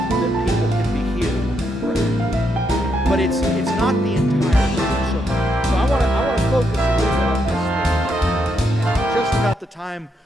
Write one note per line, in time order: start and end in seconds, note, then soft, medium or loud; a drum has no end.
0.00 1.54 F4 medium
0.09 0.46 B1 loud
0.09 0.35 G2 medium
0.09 0.36 F3 medium
0.09 1.53 A3 medium
0.09 1.56 B3 medium
0.09 1.54 B3 soft
0.09 0.36 B3 medium
0.09 1.54 F4 medium
0.09 2.89 G4 medium
0.09 1.56 D5 medium
0.09 0.34 B5 medium
0.09 kick soft
0.09 ride medium
0.14 0.37 D4 medium
0.34 0.47 A5 medium
0.47 0.83 A1 loud
0.47 0.72 G2 medium
0.47 0.73 F3 medium
0.47 0.73 B3 medium
0.47 0.74 D4 medium
0.47 0.71 G5 medium
0.47 kick soft
0.47 snare medium
0.47 hi-hat pedal medium
0.47 ride medium
0.71 1.54 F5 medium
0.71 ride soft
0.84 1.20 G1 medium
0.84 1.09 G2 medium
0.84 1.10 F3 medium
0.84 1.10 B3 medium
0.84 1.11 D4 soft
0.84 kick soft
0.84 ride medium
1.21 1.57 B1 loud
1.21 1.46 G2 medium
1.21 1.47 F3 medium
1.21 1.47 B3 medium
1.21 1.47 D4 medium
1.21 kick soft
1.21 snare medium
1.21 hi-hat pedal medium
1.21 ride medium
1.58 1.80 C2 loud
1.58 1.83 C3 medium
1.58 1.84 G3 medium
1.58 2.89 A#3 medium
1.58 1.84 A#3 medium
1.58 2.89 E4 medium
1.58 1.85 E4 medium
1.58 3.77 C5 medium
1.58 kick soft
1.58 ride medium
1.82 2.29 A#3 soft
1.82 2.29 D4 soft
1.82 2.30 E4 medium
1.82 muted upright bass stroke soft
1.95 2.31 A1 loud
1.95 2.20 C3 medium
1.95 2.20 G3 medium
1.95 2.21 A#3 medium
1.95 2.21 E4 medium
1.95 kick soft
1.95 snare medium
1.95 hi-hat pedal medium
1.95 ride medium
2.20 2.32 F5 medium
2.31 2.67 A#1 medium
2.31 2.57 C3 soft
2.31 2.57 G3 medium
2.31 2.58 A#3 medium
2.31 2.59 E4 medium
2.31 2.56 E5 medium
2.31 kick soft
2.31 ride medium
2.56 2.68 G5 medium
2.69 3.04 C2 loud
2.69 2.94 C3 medium
2.69 2.95 G3 medium
2.69 2.95 A#3 medium
2.69 2.95 E4 medium
2.69 2.92 A#5 medium
2.69 kick soft
2.69 snare medium
2.69 hi-hat pedal medium
2.69 ride medium
2.93 3.05 G#5 medium
3.05 3.28 D2 medium
3.05 3.30 D3 medium
3.05 3.63 F3 medium
3.05 4.52 F3 medium
3.05 3.79 A3 medium
3.05 3.63 C4 soft
3.05 3.31 C4 medium
3.05 4.51 D4 medium
3.05 3.64 E4 medium
3.05 3.31 F4 medium
3.05 3.32 A4 medium
3.05 3.29 A5 medium
3.05 kick soft
3.05 ride medium
3.29 3.42 C5 medium
3.29 muted upright bass stroke soft
3.42 3.78 F2 loud
3.42 3.67 D3 medium
3.42 3.68 C4 medium
3.42 3.68 F4 medium
3.42 3.68 A4 medium
3.42 3.66 E5 medium
3.42 kick soft
3.42 snare medium
3.42 hi-hat pedal medium
3.42 ride medium
3.66 3.79 A5 medium
3.66 snare medium
3.66 ride soft
3.78 4.15 G2 medium
3.78 4.04 G3 medium
3.78 4.52 G3 medium
3.78 4.37 A3 medium
3.78 4.37 B3 soft
3.78 4.05 D4 medium
3.78 4.37 F4 medium
3.78 4.05 F4 medium
3.78 4.52 B4 medium
3.78 4.06 B4 medium
3.78 4.14 B5 medium
3.78 kick soft
3.78 ride medium
4.16 4.52 B2 loud
4.16 4.41 G3 medium
4.16 4.42 D4 medium
4.16 4.42 F4 medium
4.16 4.42 B4 medium
4.16 hi-hat pedal medium
4.16 mid tom medium
4.28 mid tom medium
4.40 snare medium
4.51 4.65 G2 loud
4.51 4.78 C3 medium
4.51 7.45 E3 medium
4.51 4.78 G3 soft
4.51 7.45 G3 medium
4.51 4.62 A#3 medium
4.51 4.79 A#3 medium
4.51 7.45 C4 medium
4.51 4.63 E4 medium
4.51 4.64 E4 medium
4.51 4.62 G4 medium
4.51 7.45 G4 medium
4.51 4.65 A#4 medium
4.51 4.65 C5 medium
4.51 4.65 G5 loud
4.51 kick medium
4.51 crash loud
4.56 4.79 E4 medium
4.65 4.77 E2 medium
4.75 4.89 C2 medium
4.75 5.10 A#2 medium
4.75 5.10 E3 medium
4.75 5.10 A3 medium
4.75 5.12 G4 medium
4.75 5.12 C5 medium
4.75 5.12 E5 medium
4.75 5.12 A5 loud
4.75 snare loud
4.75 ride medium
4.89 5.25 C2 loud
4.89 5.14 C3 medium
4.89 5.15 G3 medium
4.89 5.15 A#3 medium
4.89 5.16 E4 medium
4.89 hi-hat pedal medium
5.26 5.62 A#1 medium
5.26 5.51 C3 soft
5.26 5.52 G3 medium
5.26 5.83 A#3 medium
5.26 5.53 A#3 medium
5.26 5.83 E4 medium
5.26 5.84 E4 medium
5.26 5.53 E4 medium
5.26 5.83 G4 medium
5.26 5.84 A#4 medium
5.26 5.84 C5 medium
5.26 5.84 G5 loud
5.26 kick soft
5.26 ride medium
5.63 5.99 B1 loud
5.63 5.88 C3 medium
5.63 5.89 G3 medium
5.63 5.89 A#3 medium
5.63 5.89 E4 medium
5.63 kick soft
5.63 hi-hat pedal medium
5.63 ride medium
5.87 6.61 G3 medium
5.87 6.61 A#3 medium
5.87 6.62 C4 medium
5.87 6.61 E4 medium
5.87 6.62 G4 loud
5.87 6.62 A#4 medium
5.87 6.62 E5 loud
5.87 ride medium
6.00 6.22 C2 medium
6.00 6.25 C3 medium
6.00 6.26 G3 medium
6.00 6.27 A#3 medium
6.00 6.27 E4 medium
6.00 kick soft
6.00 ride medium
6.24 muted upright bass stroke soft
6.37 6.73 A1 loud
6.37 6.62 C3 medium
6.37 6.63 G3 medium
6.37 6.63 A#3 medium
6.37 6.64 E4 medium
6.37 kick soft
6.37 hi-hat pedal medium
6.37 ride medium
6.61 ride medium
6.74 7.10 A#1 medium
6.74 6.99 C3 medium
6.74 6.96 G3 medium
6.74 7.00 G3 medium
6.74 6.96 A#3 medium
6.74 7.00 A#3 medium
6.74 6.97 C4 medium
6.74 6.96 E4 medium
6.74 7.01 E4 medium
6.74 6.97 G4 medium
6.74 6.97 A#4 medium
6.74 6.98 E5 loud
6.74 kick soft
6.74 ride medium
6.98 7.35 A#3 medium
6.98 7.35 E4 loud
6.98 7.36 E4 loud
6.98 7.35 G4 loud
6.98 7.36 A#4 loud
6.98 7.36 C5 loud
6.98 7.36 G5 loud
6.98 snare medium
6.98 ride medium
7.10 7.46 C2 loud
7.10 7.36 C3 medium
7.10 7.36 G3 medium
7.10 7.36 A#3 medium
7.10 7.37 E4 medium
7.10 hi-hat pedal medium
7.35 ride medium
7.45 7.83 F2 medium
7.45 8.94 D#3 medium
7.45 7.73 F3 medium
7.45 8.94 A3 medium
7.45 8.08 A3 loud
7.45 8.08 C4 medium
7.45 8.94 C4 medium
7.45 7.73 C4 medium
7.45 8.09 F4 medium
7.45 8.94 F4 medium
7.45 7.49 E5 medium
7.45 kick soft
7.45 ride medium
7.50 7.74 D#4 medium
7.50 8.10 D#4 loud
7.50 7.74 A4 medium
7.50 8.09 A4 loud
7.50 8.10 C5 loud
7.50 8.10 F5 loud
7.84 8.07 D#2 loud
7.84 8.10 F3 medium
7.84 8.10 C4 medium
7.84 8.11 D#4 medium
7.84 8.11 A4 medium
7.84 kick soft
7.84 hi-hat pedal medium
7.84 ride medium
8.09 8.53 A3 medium
8.09 8.53 C4 medium
8.09 8.53 D#4 loud
8.09 8.53 F4 medium
8.09 8.53 A4 medium
8.09 8.54 D#5 loud
8.09 muted upright bass stroke soft
8.09 ride medium
8.20 8.34 F2 loud
8.20 8.46 F3 soft
8.20 8.47 C4 medium
8.20 8.47 D#4 medium
8.20 8.48 A4 medium
8.20 kick soft
8.20 ride medium
8.34 8.46 D#2 medium
8.46 8.57 C2 medium
8.46 ride medium
8.58 8.94 A2 loud
8.58 8.84 F3 medium
8.58 8.84 C4 medium
8.58 8.84 D#4 medium
8.58 8.85 A4 medium
8.58 kick soft
8.58 hi-hat pedal medium
8.58 ride medium
8.82 8.94 A3 medium
8.82 8.94 C4 medium
8.82 8.95 D#4 medium
8.82 8.94 F4 medium
8.82 8.95 A4 medium
8.82 8.95 C5 medium
8.82 8.95 F5 loud
8.82 ride medium
8.94 9.20 C3 medium
8.94 9.31 C3 loud
8.94 9.53 C3 medium
8.94 9.53 G3 medium
8.94 9.21 G3 medium
8.94 9.47 A#3 medium
8.94 9.21 A#3 medium
8.94 9.47 E4 medium
8.94 9.53 E4 loud
8.94 9.48 E4 loud
8.94 9.22 E4 soft
8.94 9.47 G4 loud
8.94 9.53 A#4 medium
8.94 9.48 A#4 loud
8.94 9.48 C5 loud
8.94 9.48 G5 loud
8.94 kick soft
8.94 ride medium
9.32 9.53 A#2 loud
9.32 9.53 C3 medium
9.32 9.53 G3 medium
9.32 9.53 A#3 medium
9.32 9.53 E4 medium
9.32 kick soft
9.32 hi-hat pedal medium
9.32 ride medium
9.49 9.53 A5 medium